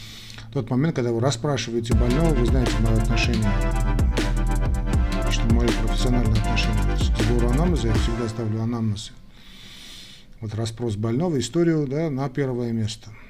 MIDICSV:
0, 0, Header, 1, 4, 480
1, 0, Start_track
1, 0, Tempo, 377358
1, 2435, Time_signature, 4, 2, 24, 8
1, 13224, End_track
2, 0, Start_track
2, 0, Title_t, "Supersaw synth"
2, 0, Program_c, 0, 81
2, 2435, Note_on_c, 0, 57, 78
2, 2435, Note_on_c, 0, 64, 72
2, 2435, Note_on_c, 0, 65, 72
2, 2435, Note_on_c, 0, 72, 74
2, 2435, Note_on_c, 0, 76, 91
2, 2771, Note_off_c, 0, 65, 0
2, 2772, Note_off_c, 0, 57, 0
2, 2772, Note_off_c, 0, 64, 0
2, 2772, Note_off_c, 0, 72, 0
2, 2772, Note_off_c, 0, 76, 0
2, 2802, Note_on_c, 0, 57, 81
2, 2802, Note_on_c, 0, 64, 74
2, 2802, Note_on_c, 0, 65, 73
2, 2802, Note_on_c, 0, 72, 75
2, 2802, Note_on_c, 0, 77, 92
2, 4101, Note_off_c, 0, 57, 0
2, 4101, Note_off_c, 0, 64, 0
2, 4101, Note_off_c, 0, 65, 0
2, 4101, Note_off_c, 0, 72, 0
2, 4101, Note_off_c, 0, 77, 0
2, 4355, Note_on_c, 0, 55, 80
2, 4355, Note_on_c, 0, 62, 72
2, 4355, Note_on_c, 0, 71, 76
2, 4355, Note_on_c, 0, 76, 90
2, 4356, Note_on_c, 0, 64, 71
2, 4692, Note_off_c, 0, 55, 0
2, 4692, Note_off_c, 0, 62, 0
2, 4692, Note_off_c, 0, 64, 0
2, 4692, Note_off_c, 0, 71, 0
2, 4692, Note_off_c, 0, 76, 0
2, 4720, Note_on_c, 0, 62, 71
2, 4720, Note_on_c, 0, 79, 90
2, 4721, Note_on_c, 0, 55, 82
2, 4721, Note_on_c, 0, 64, 75
2, 4721, Note_on_c, 0, 71, 72
2, 6247, Note_off_c, 0, 55, 0
2, 6247, Note_off_c, 0, 62, 0
2, 6247, Note_off_c, 0, 64, 0
2, 6247, Note_off_c, 0, 71, 0
2, 6247, Note_off_c, 0, 79, 0
2, 6274, Note_on_c, 0, 55, 82
2, 6274, Note_on_c, 0, 62, 73
2, 6274, Note_on_c, 0, 65, 74
2, 6274, Note_on_c, 0, 72, 74
2, 6274, Note_on_c, 0, 76, 85
2, 6611, Note_off_c, 0, 55, 0
2, 6611, Note_off_c, 0, 62, 0
2, 6611, Note_off_c, 0, 65, 0
2, 6611, Note_off_c, 0, 72, 0
2, 6611, Note_off_c, 0, 76, 0
2, 6641, Note_on_c, 0, 55, 81
2, 6641, Note_on_c, 0, 62, 74
2, 6641, Note_on_c, 0, 72, 74
2, 6642, Note_on_c, 0, 65, 73
2, 6642, Note_on_c, 0, 77, 91
2, 8167, Note_off_c, 0, 55, 0
2, 8167, Note_off_c, 0, 62, 0
2, 8167, Note_off_c, 0, 65, 0
2, 8167, Note_off_c, 0, 72, 0
2, 8168, Note_off_c, 0, 77, 0
2, 8196, Note_on_c, 0, 55, 83
2, 8196, Note_on_c, 0, 62, 74
2, 8196, Note_on_c, 0, 65, 77
2, 8196, Note_on_c, 0, 71, 74
2, 8196, Note_on_c, 0, 77, 92
2, 8532, Note_off_c, 0, 55, 0
2, 8532, Note_off_c, 0, 62, 0
2, 8532, Note_off_c, 0, 65, 0
2, 8532, Note_off_c, 0, 71, 0
2, 8532, Note_off_c, 0, 77, 0
2, 8562, Note_on_c, 0, 71, 72
2, 8563, Note_on_c, 0, 55, 82
2, 8563, Note_on_c, 0, 65, 78
2, 8563, Note_on_c, 0, 79, 92
2, 8564, Note_on_c, 0, 62, 74
2, 10088, Note_off_c, 0, 55, 0
2, 10088, Note_off_c, 0, 62, 0
2, 10088, Note_off_c, 0, 65, 0
2, 10088, Note_off_c, 0, 71, 0
2, 10088, Note_off_c, 0, 79, 0
2, 10116, Note_on_c, 0, 65, 80
2, 10116, Note_on_c, 0, 72, 78
2, 10117, Note_on_c, 0, 57, 86
2, 10117, Note_on_c, 0, 64, 78
2, 10117, Note_on_c, 0, 76, 94
2, 10297, Note_off_c, 0, 57, 0
2, 10297, Note_off_c, 0, 64, 0
2, 10297, Note_off_c, 0, 65, 0
2, 10297, Note_off_c, 0, 72, 0
2, 10297, Note_off_c, 0, 76, 0
2, 13224, End_track
3, 0, Start_track
3, 0, Title_t, "Sub bass"
3, 0, Program_c, 1, 38
3, 2436, Note_on_c, 1, 29, 97
3, 2777, Note_off_c, 1, 29, 0
3, 2802, Note_on_c, 1, 29, 97
3, 4079, Note_off_c, 1, 29, 0
3, 4356, Note_on_c, 1, 28, 100
3, 4697, Note_off_c, 1, 28, 0
3, 4724, Note_on_c, 1, 28, 97
3, 6253, Note_off_c, 1, 28, 0
3, 6273, Note_on_c, 1, 26, 98
3, 6616, Note_off_c, 1, 26, 0
3, 6643, Note_on_c, 1, 26, 98
3, 8172, Note_off_c, 1, 26, 0
3, 8194, Note_on_c, 1, 31, 97
3, 8536, Note_off_c, 1, 31, 0
3, 8562, Note_on_c, 1, 31, 100
3, 10092, Note_off_c, 1, 31, 0
3, 10115, Note_on_c, 1, 29, 94
3, 10338, Note_off_c, 1, 29, 0
3, 13224, End_track
4, 0, Start_track
4, 0, Title_t, "Drums"
4, 2435, Note_on_c, 9, 36, 116
4, 2436, Note_on_c, 9, 42, 82
4, 2562, Note_off_c, 9, 36, 0
4, 2563, Note_off_c, 9, 42, 0
4, 2675, Note_on_c, 9, 40, 60
4, 2675, Note_on_c, 9, 42, 69
4, 2802, Note_off_c, 9, 40, 0
4, 2802, Note_off_c, 9, 42, 0
4, 2802, Note_on_c, 9, 42, 52
4, 2858, Note_off_c, 9, 42, 0
4, 2858, Note_on_c, 9, 42, 66
4, 2914, Note_off_c, 9, 42, 0
4, 2914, Note_on_c, 9, 42, 77
4, 3041, Note_off_c, 9, 42, 0
4, 3154, Note_on_c, 9, 42, 68
4, 3155, Note_on_c, 9, 36, 104
4, 3281, Note_off_c, 9, 42, 0
4, 3282, Note_off_c, 9, 36, 0
4, 3393, Note_on_c, 9, 38, 117
4, 3393, Note_on_c, 9, 42, 82
4, 3520, Note_off_c, 9, 38, 0
4, 3520, Note_off_c, 9, 42, 0
4, 3633, Note_on_c, 9, 42, 72
4, 3760, Note_off_c, 9, 42, 0
4, 3762, Note_on_c, 9, 42, 53
4, 3818, Note_off_c, 9, 42, 0
4, 3818, Note_on_c, 9, 42, 70
4, 3874, Note_off_c, 9, 42, 0
4, 3874, Note_on_c, 9, 42, 85
4, 4001, Note_off_c, 9, 42, 0
4, 4114, Note_on_c, 9, 36, 64
4, 4115, Note_on_c, 9, 42, 69
4, 4242, Note_off_c, 9, 36, 0
4, 4242, Note_off_c, 9, 42, 0
4, 4242, Note_on_c, 9, 40, 77
4, 4355, Note_on_c, 9, 42, 81
4, 4370, Note_off_c, 9, 40, 0
4, 4482, Note_off_c, 9, 42, 0
4, 4595, Note_on_c, 9, 42, 67
4, 4722, Note_off_c, 9, 42, 0
4, 4722, Note_on_c, 9, 42, 50
4, 4779, Note_off_c, 9, 42, 0
4, 4779, Note_on_c, 9, 42, 69
4, 4835, Note_off_c, 9, 42, 0
4, 4835, Note_on_c, 9, 42, 73
4, 4962, Note_off_c, 9, 42, 0
4, 5074, Note_on_c, 9, 36, 113
4, 5075, Note_on_c, 9, 42, 69
4, 5201, Note_off_c, 9, 36, 0
4, 5202, Note_off_c, 9, 42, 0
4, 5314, Note_on_c, 9, 38, 124
4, 5314, Note_on_c, 9, 42, 80
4, 5441, Note_off_c, 9, 38, 0
4, 5441, Note_off_c, 9, 42, 0
4, 5554, Note_on_c, 9, 42, 66
4, 5681, Note_off_c, 9, 42, 0
4, 5681, Note_on_c, 9, 42, 49
4, 5738, Note_off_c, 9, 42, 0
4, 5738, Note_on_c, 9, 42, 64
4, 5794, Note_off_c, 9, 42, 0
4, 5794, Note_on_c, 9, 42, 82
4, 5921, Note_off_c, 9, 42, 0
4, 5921, Note_on_c, 9, 36, 67
4, 6034, Note_on_c, 9, 42, 67
4, 6048, Note_off_c, 9, 36, 0
4, 6162, Note_off_c, 9, 42, 0
4, 6273, Note_on_c, 9, 36, 120
4, 6274, Note_on_c, 9, 42, 78
4, 6400, Note_off_c, 9, 36, 0
4, 6401, Note_off_c, 9, 42, 0
4, 6513, Note_on_c, 9, 40, 58
4, 6513, Note_on_c, 9, 42, 65
4, 6640, Note_off_c, 9, 42, 0
4, 6640, Note_on_c, 9, 42, 47
4, 6641, Note_off_c, 9, 40, 0
4, 6697, Note_off_c, 9, 42, 0
4, 6697, Note_on_c, 9, 42, 65
4, 6753, Note_off_c, 9, 42, 0
4, 6753, Note_on_c, 9, 42, 75
4, 6880, Note_off_c, 9, 42, 0
4, 6994, Note_on_c, 9, 36, 117
4, 6994, Note_on_c, 9, 42, 64
4, 7121, Note_off_c, 9, 36, 0
4, 7121, Note_off_c, 9, 42, 0
4, 7233, Note_on_c, 9, 38, 127
4, 7233, Note_on_c, 9, 42, 76
4, 7360, Note_off_c, 9, 38, 0
4, 7360, Note_off_c, 9, 42, 0
4, 7473, Note_on_c, 9, 42, 66
4, 7601, Note_off_c, 9, 42, 0
4, 7602, Note_on_c, 9, 42, 51
4, 7658, Note_off_c, 9, 42, 0
4, 7658, Note_on_c, 9, 42, 63
4, 7714, Note_off_c, 9, 42, 0
4, 7714, Note_on_c, 9, 42, 77
4, 7842, Note_off_c, 9, 42, 0
4, 7954, Note_on_c, 9, 36, 65
4, 7955, Note_on_c, 9, 42, 64
4, 8081, Note_off_c, 9, 36, 0
4, 8081, Note_on_c, 9, 40, 75
4, 8082, Note_off_c, 9, 42, 0
4, 8195, Note_on_c, 9, 42, 76
4, 8209, Note_off_c, 9, 40, 0
4, 8322, Note_off_c, 9, 42, 0
4, 8436, Note_on_c, 9, 40, 59
4, 8436, Note_on_c, 9, 42, 64
4, 8561, Note_off_c, 9, 42, 0
4, 8561, Note_on_c, 9, 42, 48
4, 8563, Note_off_c, 9, 40, 0
4, 8618, Note_off_c, 9, 42, 0
4, 8618, Note_on_c, 9, 42, 61
4, 8676, Note_off_c, 9, 42, 0
4, 8676, Note_on_c, 9, 42, 68
4, 8803, Note_off_c, 9, 42, 0
4, 8914, Note_on_c, 9, 36, 113
4, 8915, Note_on_c, 9, 42, 66
4, 9042, Note_off_c, 9, 36, 0
4, 9042, Note_off_c, 9, 42, 0
4, 9155, Note_on_c, 9, 38, 121
4, 9155, Note_on_c, 9, 42, 77
4, 9282, Note_off_c, 9, 38, 0
4, 9282, Note_off_c, 9, 42, 0
4, 9397, Note_on_c, 9, 42, 65
4, 9522, Note_off_c, 9, 42, 0
4, 9522, Note_on_c, 9, 42, 47
4, 9580, Note_off_c, 9, 42, 0
4, 9580, Note_on_c, 9, 42, 60
4, 9635, Note_off_c, 9, 42, 0
4, 9635, Note_on_c, 9, 42, 78
4, 9762, Note_on_c, 9, 36, 67
4, 9763, Note_off_c, 9, 42, 0
4, 9875, Note_on_c, 9, 42, 60
4, 9889, Note_off_c, 9, 36, 0
4, 10002, Note_off_c, 9, 42, 0
4, 10115, Note_on_c, 9, 36, 101
4, 10115, Note_on_c, 9, 38, 106
4, 10115, Note_on_c, 9, 49, 86
4, 10242, Note_off_c, 9, 36, 0
4, 10242, Note_off_c, 9, 38, 0
4, 10242, Note_off_c, 9, 49, 0
4, 13224, End_track
0, 0, End_of_file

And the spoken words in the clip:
тот момент, когда вы расспрашиваете больного, вы знаете мое отношение лично мое профессиональное отношение к сбору анамнеза, я всегда ставлю анамнез, вот распрос больного, историю да, на первое место.